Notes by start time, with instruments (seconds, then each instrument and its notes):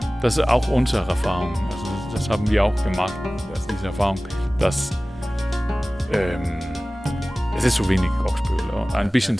Already playing: kora A#3 F4 A#4
0.01 upright bass A#1, ambient pad D#3 G3 F4, kora C#4, bansuri G5, kick, open hi-hat, cabasa
0.33 cabasa
0.49 open hi-hat, cabasa
0.63 kora A#3, open hi-hat, cabasa
0.93 kora C#4, kick, open hi-hat, cabasa
1.10 kora A#4, kick, open hi-hat, cabasa
1.24 kora F4, bansuri C6, cross-stick, open hi-hat, low conga, cabasa
1.41 kora G3
1.55 kora C#4, bansuri A#5, kick, cabasa
1.71 open hi-hat, cabasa
1.85 kora C#4, open hi-hat, cabasa
2.16 upright bass F1, bansuri F5, low conga, cabasa
2.33 open hi-hat, cabasa
2.46 upright bass A#1, kora A#3, bansuri D#5, kick, open hi-hat, cabasa
2.77 kora C#4, open hi-hat, cabasa
2.94 upright bass A#1, kora A#4, open hi-hat, cabasa
3.08 kora F4, open hi-hat, cabasa
3.24 kora G3
3.38 kora C#4, kick, open hi-hat, cabasa
3.55 kick, open hi-hat, cabasa
3.69 kora C#4, cross-stick, open hi-hat, cabasa
3.99 kick, cabasa
4.16 open hi-hat, cabasa
4.30 upright bass A#1, kora A#3, open hi-hat, cabasa
4.47 kick
4.61 upright bass C#2, kora C#4, open hi-hat, low conga, cabasa
4.77 kora A#4, open hi-hat, cabasa
4.91 upright bass A#1, kora A#3, ambient pad A#3 C#4, kick, open hi-hat, cabasa
5.22 kora C#4, bansuri D#5, cabasa
5.26 bansuri C#5
5.39 kora A#4, open hi-hat, cabasa
5.52 kora F4, open hi-hat, cabasa
5.69 kora G#3
5.83 kora C#4, kick, open hi-hat, cabasa
6.00 kick, open hi-hat, cabasa
6.14 kora C#4, bansuri F5, cross-stick, open hi-hat, low conga, cabasa
6.44 kick, cabasa
6.61 open hi-hat, cabasa
6.75 kora A#3, open hi-hat, cabasa
7.05 upright bass F1, kora C#4, low conga, cabasa
7.22 kora A#4, open hi-hat, cabasa
7.30 bansuri C6
7.36 upright bass A#1, kora F4, bansuri A#5, kick, open hi-hat, cabasa
7.52 kora G#3
7.66 kora C#4, cabasa
7.83 upright bass A#1, open hi-hat, cabasa
7.97 kora C#4, bansuri C6, open hi-hat, cabasa
8.28 bansuri A#5, kick, open hi-hat, cabasa
8.45 kick, open hi-hat, cabasa
8.58 kora A#3, cross-stick, open hi-hat, cabasa
8.89 kora C#4, kick, cabasa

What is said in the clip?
das ist auch unsere Erfahrung, also das, das haben wir auch gemacht, also diese Erfahrung, dass ähm, es ist zu wenig Ochsbüll, ein bisschen ja.